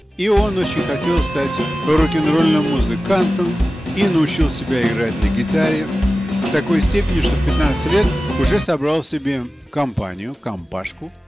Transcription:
0.36 0.60 F2 medium
0.36 0.60 C3 medium
0.36 kick medium
0.36 snare soft
0.36 ride medium
0.62 0.75 F2 medium
0.62 0.76 C3 medium
0.62 1.05 D#5 medium
0.62 snare soft
0.62 ride soft
0.77 1.00 F2 medium
0.77 1.00 D3 medium
0.77 snare medium
0.77 ride medium
1.02 1.15 F2 medium
1.02 1.16 C3 medium
1.02 1.18 B4 medium
1.02 snare soft
1.02 ride soft
1.16 1.40 F2 medium
1.16 1.41 C3 medium
1.16 1.58 C5 medium
1.16 kick medium
1.16 snare soft
1.16 ride medium
1.42 1.56 F2 medium
1.42 1.56 C3 medium
1.42 snare soft
1.42 ride medium
1.57 1.81 F2 medium
1.57 1.81 D3 medium
1.57 2.00 C5 medium
1.57 snare medium
1.57 ride medium
1.83 1.97 F2 medium
1.83 1.97 C3 medium
1.83 snare soft
1.83 ride soft
1.97 2.21 A#2 medium
1.97 2.21 F3 medium
1.97 kick medium
1.97 snare soft
1.97 ride medium
2.01 2.24 G#4 medium
2.24 2.37 A#2 medium
2.24 2.37 F3 medium
2.24 2.76 G#4 medium
2.24 snare soft
2.24 ride soft
2.39 2.62 A#2 medium
2.39 2.62 G3 medium
2.39 snare medium
2.39 ride medium
2.64 2.78 A#2 soft
2.64 2.78 F3 medium
2.64 snare soft
2.64 ride soft
2.79 3.02 A#2 medium
2.79 3.03 F3 medium
2.79 kick medium
2.79 snare soft
2.79 ride medium
3.04 3.18 A#2 medium
3.04 3.18 F3 medium
3.04 snare soft
3.04 ride soft
3.19 3.43 A#2 medium
3.19 3.43 G3 medium
3.19 snare medium
3.19 ride medium
3.45 3.58 A#2 medium
3.45 3.59 F3 medium
3.45 snare soft
3.45 ride soft
3.59 3.83 F2 medium
3.59 3.83 C3 medium
3.59 kick medium
3.59 snare soft
3.59 ride medium
3.86 3.99 F2 medium
3.86 3.99 C3 medium
3.86 snare soft
3.86 ride soft
4.00 4.24 F2 medium
4.00 4.24 D3 medium
4.00 snare medium
4.00 ride medium
4.26 4.40 F2 medium
4.26 4.40 C3 medium
4.26 snare soft
4.26 ride soft
4.41 4.64 F2 medium
4.41 4.65 C3 medium
4.41 kick medium
4.41 snare soft
4.41 ride medium
4.67 4.80 F2 medium
4.67 4.80 C3 medium
4.67 snare soft
4.67 ride medium
4.82 5.05 F2 medium
4.82 5.05 D3 medium
4.82 snare medium
4.82 ride medium
5.08 5.21 F2 medium
5.08 5.21 C3 medium
5.08 snare soft
5.08 ride medium
5.22 5.45 C3 medium
5.22 5.46 G3 medium
5.22 kick medium
5.22 snare soft
5.22 ride medium
5.48 5.61 C3 medium
5.48 5.61 G3 medium
5.48 snare soft
5.48 ride soft
5.62 5.86 C3 medium
5.62 5.86 A3 medium
5.62 snare medium
5.62 ride medium
5.89 6.01 C3 medium
5.89 6.02 G3 medium
5.89 snare soft
5.89 ride soft
6.02 6.25 C3 medium
6.02 6.26 G3 medium
6.02 kick medium
6.02 snare soft
6.02 ride medium
6.29 6.41 C3 medium
6.29 6.42 G3 medium
6.29 snare soft
6.29 ride medium
6.42 6.65 C3 medium
6.42 6.66 A3 medium
6.42 snare medium
6.42 ride medium
6.67 6.81 C3 medium
6.67 6.81 G3 medium
6.67 snare soft
6.67 ride soft
6.82 7.17 F1 medium
6.82 7.06 F2 medium
6.82 7.06 C3 medium
6.82 kick medium
6.82 snare soft
6.82 crash medium
7.08 7.22 F2 medium
7.08 7.22 C3 medium
7.08 snare soft
7.08 ride medium
7.23 7.57 C2 medium
7.23 7.46 F2 medium
7.23 7.47 D3 medium
7.23 kick medium
7.23 snare medium
7.23 ride medium
7.48 7.62 F2 medium
7.48 7.62 C3 medium
7.48 7.64 D#5 medium
7.48 snare soft
7.48 ride medium
7.63 7.97 D2 medium
7.63 7.86 F2 medium
7.63 7.87 C3 medium
7.63 7.90 A4 medium
7.63 kick medium
7.63 snare soft
7.63 ride medium
7.89 8.02 F2 medium
7.89 8.02 C3 medium
7.89 8.30 B4 medium
7.89 snare soft
7.89 ride medium
8.03 8.38 D#2 medium
8.03 8.27 F2 medium
8.03 8.27 D3 medium
8.03 kick medium
8.03 snare medium
8.03 ride medium
8.29 8.42 F2 medium
8.29 8.43 C3 medium
8.29 8.45 C5 medium
8.29 snare soft
8.29 ride medium
8.44 8.66 C2 medium
8.44 8.66 F2 medium
8.44 8.66 C3 medium
8.44 8.66 D#5 medium
8.44 kick medium
8.44 snare soft
8.44 ride medium

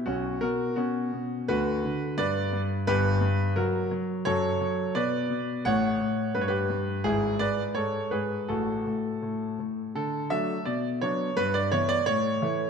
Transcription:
0.06 0.40 B1 medium
0.06 0.40 B2 medium
0.06 0.39 C#4 medium
0.06 0.37 F#4 medium
0.41 0.75 B2 medium
0.41 0.74 F#4 medium
0.41 0.76 A#4 medium
0.76 1.11 B2 medium
0.76 1.45 C#4 medium
0.76 1.44 F#4 medium
1.13 1.47 B2 soft
1.48 1.83 D2 medium
1.48 1.82 D3 medium
1.48 2.15 F#4 medium
1.48 2.14 B4 loud
1.84 2.17 D3 medium
2.18 2.51 G2 medium
2.18 2.84 B4 medium
2.18 2.59 D5 loud
2.53 2.86 G2 medium
2.87 3.21 G1 medium
2.87 3.20 G2 medium
2.87 3.53 G4 medium
2.87 3.52 B4 loud
3.21 3.55 G2 medium
3.56 3.90 F#3 medium
3.56 3.89 F#4 medium
3.56 3.91 A#4 medium
3.91 4.24 F#3 medium
4.25 4.60 F#2 medium
4.25 4.60 F#3 medium
4.25 4.92 A4 medium
4.25 4.95 C#5 loud
4.61 4.95 F#3 medium
4.95 5.28 B2 medium
4.95 5.62 B4 medium
4.95 5.61 D5 medium
5.30 5.64 B2 medium
5.65 5.99 A1 medium
5.65 5.99 A2 medium
5.65 6.31 C#5 medium
5.65 6.35 F#5 loud
6.00 6.34 A2 medium
6.35 6.68 G2 medium
6.35 6.42 B4 medium
6.41 6.49 C#5 medium
6.48 7.01 G4 medium
6.48 7.04 B4 medium
6.70 7.04 G2 medium
7.04 7.39 G#1 medium
7.04 7.38 G#2 medium
7.04 7.38 E4 medium
7.04 7.36 G#4 loud
7.39 7.74 G#2 medium
7.39 7.74 B4 medium
7.39 7.61 D5 loud
7.75 8.10 G#2 soft
7.75 8.10 A4 medium
7.75 8.12 C#5 medium
8.11 8.48 G#2 soft
8.11 8.47 G#4 medium
8.11 8.49 B4 medium
8.49 8.85 A1 medium
8.49 8.84 A2 medium
8.49 9.56 F#4 medium
8.49 9.59 A4 medium
8.86 9.21 A2 soft
9.22 9.58 A2 medium
9.59 9.94 A2 soft
9.95 10.30 D3 medium
9.95 10.28 A4 medium
10.30 10.56 F#3 medium
10.30 10.56 A3 medium
10.30 10.56 D4 medium
10.30 10.66 E5 loud
10.65 11.00 B2 medium
10.65 10.87 D5 medium
11.01 11.27 F#3 soft
11.01 11.28 B3 soft
11.01 11.28 D4 medium
11.01 11.37 C#5 medium
11.37 11.71 G2 medium
11.37 11.54 B4 loud
11.54 11.72 D5 loud
11.72 11.97 E3 medium
11.72 11.97 B3 medium
11.72 11.97 E4 medium
11.72 11.89 C#5 loud
11.89 12.06 D5 loud
12.06 12.40 A2 medium
12.06 12.69 C#5 loud
12.42 12.66 E3 medium
12.42 12.67 A3 medium
12.42 12.67 E4 medium

